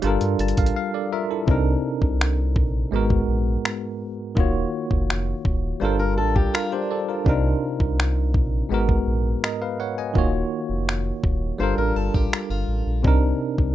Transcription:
0.02 0.17 G1 loud
0.02 1.44 G3 medium
0.02 1.45 D4 medium
0.02 0.75 F4 medium
0.02 0.75 A4 medium
0.02 closed hi-hat medium
0.07 0.76 A#4 medium
0.21 0.36 G2 loud
0.21 closed hi-hat medium
0.39 0.53 G1 loud
0.39 0.57 A5 medium
0.39 closed hi-hat medium
0.48 closed hi-hat medium
0.57 0.72 A1 medium
0.57 0.75 F5 medium
0.57 kick medium
0.57 closed hi-hat soft
0.66 closed hi-hat soft
0.76 0.93 F5 medium
0.94 1.11 A4 medium
0.94 1.11 D5 medium
1.12 1.30 F4 medium
1.12 1.29 A#4 medium
1.12 1.46 E5 medium
1.31 1.65 E4 medium
1.31 1.65 A4 medium
1.46 1.76 C2 loud
1.46 2.89 C3 medium
1.46 2.89 C4 medium
1.46 2.90 D4 medium
1.46 2.91 D#4 medium
1.46 kick loud
1.51 2.91 A#4 medium
2.02 2.57 C2 medium
2.02 kick medium
2.21 finger snap loud
2.56 2.85 A#1 medium
2.56 kick medium
2.91 3.21 G#1 loud
2.91 4.33 G#2 medium
2.91 4.34 G#3 medium
2.91 4.35 B3 medium
2.91 4.35 F#4 medium
2.96 4.36 A#4 medium
3.10 kick medium
3.28 3.57 A#1 loud
3.65 finger snap loud
4.35 4.65 D#1 loud
4.35 5.78 D#3 medium
4.35 5.78 A#3 medium
4.35 5.79 F4 medium
4.35 5.80 F#4 medium
4.35 kick loud
4.40 5.80 C#5 medium
4.91 5.34 F1 medium
4.91 kick medium
5.10 finger snap loud
5.45 5.74 D#1 medium
5.45 kick medium
5.80 6.19 G1 loud
5.80 7.22 G3 medium
5.80 7.23 D4 medium
5.80 6.53 F4 medium
5.80 6.53 A4 medium
5.80 5.99 C5 medium
5.85 6.53 A#4 medium
5.99 6.17 A#4 medium
6.18 6.46 A1 medium
6.18 6.35 A4 medium
6.36 6.54 G4 medium
6.36 kick medium
6.54 6.71 F4 medium
6.54 6.72 F4 medium
6.54 6.71 A#4 medium
6.54 finger snap loud
6.72 7.23 D4 medium
6.72 6.90 G4 medium
6.72 6.89 C5 medium
6.91 7.08 A4 medium
6.91 7.07 D5 medium
7.09 7.43 F4 medium
7.09 7.28 A#4 medium
7.25 7.55 C2 loud
7.25 8.67 C3 medium
7.25 8.68 C4 medium
7.25 8.68 D4 medium
7.25 8.69 D#4 medium
7.25 kick loud
7.29 8.69 A#4 medium
7.80 8.36 C2 medium
7.80 kick medium
8.00 finger snap loud
8.34 8.63 A#1 medium
8.34 kick medium
8.69 8.99 G#1 loud
8.69 10.12 G#2 medium
8.69 10.12 G#3 medium
8.69 10.13 B3 medium
8.69 10.13 F#4 medium
8.74 9.43 A#4 medium
8.89 kick medium
9.07 9.35 A#1 medium
9.44 9.61 A#4 medium
9.44 9.61 D#5 medium
9.44 finger snap loud
9.62 9.79 B4 medium
9.62 9.79 F5 medium
9.80 9.97 C#5 medium
9.80 9.97 F#5 medium
9.98 10.32 D#5 medium
9.98 10.32 G#5 medium
10.14 10.44 D#1 loud
10.14 11.56 D#3 medium
10.14 11.57 A#3 medium
10.14 11.57 F4 medium
10.14 11.58 F#4 medium
10.14 kick loud
10.18 11.59 C#5 medium
10.69 11.12 F1 medium
10.89 finger snap loud
11.24 11.52 D#1 medium
11.24 kick medium
11.58 11.74 G1 loud
11.58 13.01 G3 medium
11.58 13.01 D4 medium
11.58 13.02 F4 medium
11.58 13.03 A4 medium
11.58 11.77 C5 medium
11.63 13.03 A#4 medium
11.78 11.92 A1 medium
11.78 11.96 A#4 medium
11.96 12.10 G1 medium
11.96 12.14 A4 medium
12.14 12.29 A1 medium
12.14 12.50 G4 medium
12.14 kick medium
12.33 finger snap loud
12.50 12.64 G1 medium
12.50 13.02 F4 medium
12.68 12.82 A1 medium
12.86 13.06 A#1 medium
13.03 13.33 C2 loud
13.03 13.75 C3 medium
13.03 13.75 C4 medium
13.03 13.75 D4 medium
13.03 13.75 D#4 medium
13.03 kick loud
13.07 13.75 A#4 medium
13.58 13.75 C2 medium
13.58 kick medium

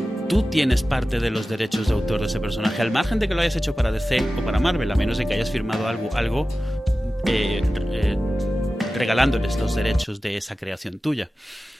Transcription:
0.00 1.83 E3 medium
0.00 1.84 G3 medium
0.00 1.89 G3 medium
0.00 1.84 A3 medium
0.00 1.89 A3 medium
0.00 1.84 C4 medium
0.00 1.87 C4 medium
0.00 1.89 E4 medium
0.00 1.16 G4 medium
0.00 1.84 G4 medium
0.00 1.89 A4 medium
0.00 1.30 C5 medium
0.17 shaker soft
0.33 kick medium
0.33 closed hi-hat medium
0.33 shaker medium
0.71 1.26 G1 medium
0.71 kick medium
0.71 closed hi-hat soft
0.71 shaker soft
1.09 shaker medium
1.35 snare medium
1.48 shaker medium
1.71 snare medium
1.71 shaker soft
1.86 2.55 D1 loud
1.86 3.07 F3 medium
1.86 3.07 C4 medium
1.86 3.07 D4 medium
1.86 3.08 E4 medium
1.86 3.08 A4 medium
1.86 2.61 C5 loud
1.86 kick loud
1.86 closed hi-hat medium
1.86 shaker medium
2.24 shaker soft
2.24 shaker medium
2.49 shaker soft
2.64 2.86 D5 medium
2.64 finger snap medium
2.64 snare loud
2.64 closed hi-hat medium
2.64 shaker medium
2.89 3.02 C5 medium
3.01 3.71 G1 medium
3.01 4.92 D5 loud
3.01 shaker soft
3.01 shaker medium
3.41 closed hi-hat medium
3.41 shaker medium
3.78 4.14 F1 loud
3.78 kick medium
3.78 shaker medium
3.80 shaker soft
4.16 4.53 F1 loud
4.16 4.80 F3 medium
4.16 4.81 C4 medium
4.16 4.81 D4 medium
4.16 4.82 E4 medium
4.16 4.82 G4 loud
4.16 finger snap medium
4.16 snare loud
4.16 closed hi-hat medium
4.16 shaker medium
4.55 4.90 E1 medium
4.55 kick medium
4.55 closed hi-hat soft
4.55 shaker soft
4.55 shaker medium
4.93 5.63 D1 loud
4.93 6.14 F3 medium
4.93 6.15 C4 medium
4.93 6.15 D4 medium
4.93 6.15 E4 medium
4.93 6.16 C5 medium
4.93 5.69 D5 loud
4.93 kick loud
4.93 closed hi-hat medium
4.93 shaker medium
5.32 shaker soft
5.32 shaker medium
5.57 shaker soft
5.72 5.94 F5 medium
5.72 finger snap medium
5.72 snare loud
5.72 closed hi-hat medium
5.72 shaker medium
5.97 6.10 D5 medium
6.10 6.78 G1 medium
6.10 8.00 C5 medium
6.10 shaker soft
6.10 shaker medium
6.49 closed hi-hat medium
6.49 shaker medium
6.86 7.21 F1 medium
6.86 kick medium
6.86 closed hi-hat medium
6.86 shaker medium
6.88 shaker soft
7.24 7.60 F1 medium
7.24 7.88 F3 medium
7.24 7.88 C4 medium
7.24 7.89 D4 medium
7.24 7.89 E4 medium
7.24 7.90 A4 medium
7.24 finger snap medium
7.24 snare loud
7.24 closed hi-hat medium
7.24 shaker medium
7.63 7.98 F1 medium
7.63 kick medium
7.63 shaker soft
7.63 shaker medium
8.01 8.71 G1 loud
8.01 10.04 D3 medium
8.01 10.04 F3 medium
8.01 9.22 G3 medium
8.01 10.04 G3 medium
8.01 9.22 A#3 medium
8.01 10.04 A#3 medium
8.01 9.23 D4 medium
8.01 10.04 F4 medium
8.01 9.23 F4 medium
8.01 9.24 A4 medium
8.01 kick loud
8.01 closed hi-hat medium
8.01 shaker medium
8.05 8.83 C5 loud
8.40 shaker soft
8.40 shaker medium
8.64 shaker soft
8.79 9.02 D5 medium
8.79 finger snap medium
8.79 snare loud
8.79 closed hi-hat medium
8.79 shaker medium
9.05 9.18 C5 medium
9.17 9.97 A1 medium
9.17 10.04 D5 medium
9.17 shaker soft
9.17 shaker medium
9.57 closed hi-hat medium
9.57 shaker medium
9.94 kick medium
9.94 shaker soft
9.96 10.04 G1 loud
9.96 shaker medium

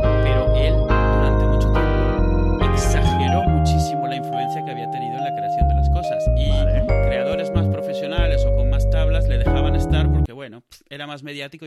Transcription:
0.00 0.37 G#1 loud
0.00 1.73 C3 medium
0.00 0.45 D#3 medium
0.00 0.88 G#3 medium
0.00 0.45 C4 medium
0.00 0.87 D#4 medium
0.00 0.89 D#4 medium
0.00 0.45 G4 medium
0.00 1.52 D#5 medium
0.04 0.89 G4 medium
0.04 0.89 A#4 medium
0.04 0.90 C5 medium
0.47 0.80 G#1 medium
0.89 1.76 G#1 loud
0.89 1.31 D#3 medium
0.89 1.75 G#3 medium
0.89 1.74 A#3 medium
0.89 1.31 C4 medium
0.89 1.74 D#4 medium
0.89 1.74 F#4 medium
0.89 1.75 F#4 medium
0.89 1.31 G#4 medium
0.89 1.75 A#4 medium
0.89 1.76 C5 loud
1.74 2.09 G1 medium
1.74 2.16 D#3 medium
1.74 3.44 D#3 medium
1.74 2.60 G3 medium
1.74 2.16 B3 medium
1.74 2.59 B3 medium
1.74 2.60 D#4 medium
1.74 2.59 F4 medium
1.74 2.60 F4 medium
1.74 2.16 G4 medium
1.74 2.61 A#4 medium
1.74 2.61 B4 medium
2.18 2.51 F1 medium
2.59 2.79 F1 loud
2.59 3.02 C3 medium
2.59 3.46 F3 medium
2.59 3.45 G#3 medium
2.59 3.02 G#3 medium
2.59 3.02 F4 medium
2.59 3.46 F4 medium
2.59 3.46 G4 medium
2.59 3.47 G#4 medium
2.59 3.47 D#5 medium
2.59 3.45 G5 medium
2.84 3.06 G1 medium
3.04 3.37 F2 loud
3.04 3.20 G#5 loud
3.21 3.28 G5 medium
3.28 4.36 F5 loud
3.46 3.80 D#2 medium
3.46 6.85 D#3 medium
3.46 6.85 D#4 medium
3.46 6.85 G4 medium
3.46 6.86 C#5 soft
3.46 6.86 F5 medium
4.33 5.20 G5 medium
5.18 6.06 F5 medium
5.61 5.94 C#2 medium
6.04 6.92 D#5 medium
6.26 6.42 A#1 medium
6.46 6.79 F#1 medium
6.87 7.07 G1 medium
6.87 9.41 G3 medium
6.87 9.42 G4 medium
6.87 9.42 A#4 medium
6.87 8.16 C#5 medium
6.87 9.42 C#5 medium
6.87 9.43 F5 medium
7.32 muted fingered electric bass stroke soft
7.55 7.70 G2 medium
8.18 9.42 G1 medium
8.18 9.85 C#5 medium
9.46 9.80 E1 loud
9.46 10.26 E3 medium
9.46 10.26 D4 medium
9.46 10.26 E4 medium
9.46 10.26 G#4 medium
9.46 10.26 F#5 medium
9.90 10.23 D2 medium

